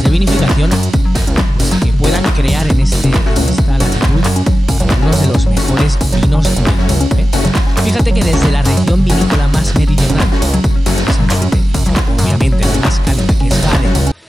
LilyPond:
<<
  \new Staff \with { instrumentName = "Synth stab" } { \time 4/4 \key fis \minor \tempo 4 = 136 r8 <a cis' fis'>16 r2. r16 | r8 <a cis' fis'>16 r2 r8 <a cis' fis'>16 r8 | r8 <a cis' fis'>16 r2 r8 <a cis' fis'>16 r8 | r8 <a cis' fis'>16 r2 r8 <a cis' fis'>16 r8 |
r8 <a cis' fis'>16 r2 <a cis' fis'>16 r4 | r8 <a cis' fis'>16 r2 r8 <a cis' fis'>16 r8 | r8 <a cis' fis'>16 r2. r16 | r8 <a cis' fis'>16 r2 r8 <a cis' fis'>16 r8 | }
  \new Staff \with { instrumentName = "Synth arpeggio sound" } { \clef bass \time 4/4 \key fis \minor fis16 r16 cis'16 fis16 r16 cis'16 fis16 r16 cis'16 fis16 r16 cis'16 fis16 r16 cis'16 fis16 | fis16 r16 cis'16 fis16 r16 cis'16 fis16 r16 cis'16 fis16 r16 cis'16 fis16 r16 cis'16 fis16 | r16 cis'16 fis16 r16 cis'16 fis16 r16 cis'16 fis16 r16 cis'16 fis16 r16 cis'16 fis16 r16 | cis'16 fis16 r16 cis'16 fis16 r16 cis'16 fis16 r16 cis'16 fis16 r16 cis'16 fis16 r16 cis'16 |
fis16 r16 cis'16 fis16 r16 cis'16 fis16 r16 cis'16 fis16 r16 cis'16 fis16 r16 cis'16 fis16 | fis16 r16 cis'16 fis16 r16 cis'16 fis16 r16 cis'16 fis16 r16 cis'16 fis16 r16 cis'16 fis16 | r16 cis'16 fis16 r16 cis'16 fis16 r16 cis'16 fis16 r16 cis'16 fis16 r16 cis'16 fis16 r16 | cis'16 fis16 r16 cis'16 fis16 r16 cis'16 fis16 r16 cis'16 fis16 r16 cis'16 fis16 r16 cis'16 | }
  \new Staff \with { instrumentName = "Analog synth bass" } { \clef bass \time 4/4 \key fis \minor r8 fis,,8 r8 fis,8 r8 fis,16 cis,8 r16 fis,,8 | r8 fis,,8 r8 fis,,8 r8 fis,,16 fis,,8 r16 cis,8 | r8 fis,,8 r8 fis,8 r8 fis,16 cis,8 r16 fis,8 | r8 fis,,8 r8 fis,,8 r8 fis,,16 fis,,8 r16 cis,8 |
r8 fis,,8 r8 fis,8 r8 fis,16 cis,8 r16 fis,8 | r8 fis,,8 r8 fis,,8 r8 fis,,16 fis,,8 r16 cis,8 | r8 fis,,8 r8 fis,8 r8 fis,16 cis,8 r16 fis,8 | r8 fis,,8 r8 fis,,8 r8 fis,,16 fis,,8 r16 cis,8 | }
  \new DrumStaff \with { instrumentName = "Drums" } \drummode { \time 4/4 <hh bd tamb>8 <hho cymr tamb>16 <hh sn toml>16 <hc hh bd sn tamb>16 sn16 <hc hho cymr tamb>16 hh16 <hh bd tamb toml>8 <hho bd cymr sn tamb>16 hh16 <hc hh bd sn tamb>16 toml16 <hho cymr sn tamb>16 <hh sn tamb>16 | <hh bd tamb>16 toml16 <hho cymr tamb>16 hh16 <hc hh bd sn tamb>8 <hho bd cymr tamb toml>16 <hh sn>16 <hh bd tamb>8 <hho cymr sn tamb>16 <hh toml>16 <hc hh bd sn tamb>16 sn16 <hho cymr tamb>16 hh16 | <hh bd tamb toml>8 <hho cymr tamb>16 <hh sn>16 <hc hh bd sn tamb>16 <sn toml>16 <hc hho cymr tamb>16 hh16 <hh bd tamb>8 <hho bd cymr tamb toml>16 hh16 <hc hh bd sn tamb>8 <hho cymr tamb>16 <hh toml>16 | <hh bd tamb>8 <hho cymr tamb>16 hh16 <hc hh bd sn tamb toml>8 <hho bd cymr tamb>16 <hh sn>16 <hh bd tamb>16 toml16 <hho cymr sn tamb>16 hh16 <hc hh bd sn tamb>16 sn16 <hho cymr tamb toml>16 hh16 |
<hh bd tamb>8 <hho cymr tamb>16 <hh sn toml>16 <hc hh bd sn tamb>16 sn16 <hc hho cymr tamb>16 hh16 <hh bd tamb toml>8 <hho bd cymr tamb>16 hh16 <hc hh bd sn tamb>16 toml16 <hho cymr tamb>16 hh16 | <hh bd tamb>16 toml16 <hho cymr tamb>16 hh16 <hc hh bd sn tamb>8 <hho bd cymr tamb toml>16 <hh sn>16 <hh bd tamb>8 <hho cymr sn tamb>16 <hh toml>16 <hc hh bd sn tamb>16 sn16 <hho cymr tamb>16 hh16 | <hh bd tamb toml>8 <hho cymr tamb>16 <hh sn>16 <hc hh bd sn tamb>16 <sn toml>16 <hc hho cymr tamb>16 hh16 <hh bd tamb>8 <hho bd cymr tamb toml>16 hh16 <hc hh bd sn tamb>8 <hho cymr tamb>16 <hh toml>16 | <hh bd tamb>8 <hho cymr tamb>16 hh16 <hc hh bd sn tamb toml>8 <hho bd cymr tamb>16 <hh sn>16 <hh bd tamb>16 toml16 <hho cymr sn tamb>32 <sn tamb>32 <hh sn tamb>32 <sn tamb>32 <hc hh bd sn>16 sn16 <hho cymr tamb toml>16 hh16 | }
>>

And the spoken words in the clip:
de vinificación, pues que puedan crear en, este, en esta latitud algunos de los mejores vinos del mundo. ¿eh? Fíjate que desde la región vinícola más meridional, la más al sur, ¿eh? y obviamente la más cálida, que es Baden,